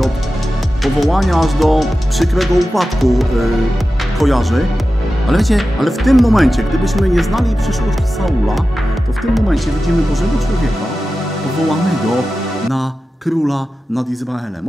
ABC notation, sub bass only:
X:1
M:4/4
L:1/16
Q:1/4=151
K:Edor
V:1 name="Sub bass" clef=bass
D,,,3 D,,,3 D,,,2 D,,,2 z2 D,,2 F,,,2 | F,,,3 F,,,3 F,,,2 F,,,2 z3 F,,,3 | E,,,3 E,,,3 E,,,2 E,,,2 z2 E,,2 E,,,2 | A,,,3 A,,,3 A,,,2 A,,,2 z2 A,,,2 A,,2 |
D,,,3 D,,,3 D,,,2 D,,,2 z2 D,,,2 F,,,2 | F,,,3 F,,,3 F,,,2 F,,,2 z3 F,,,3 | E,,,12 z4 | z16 |]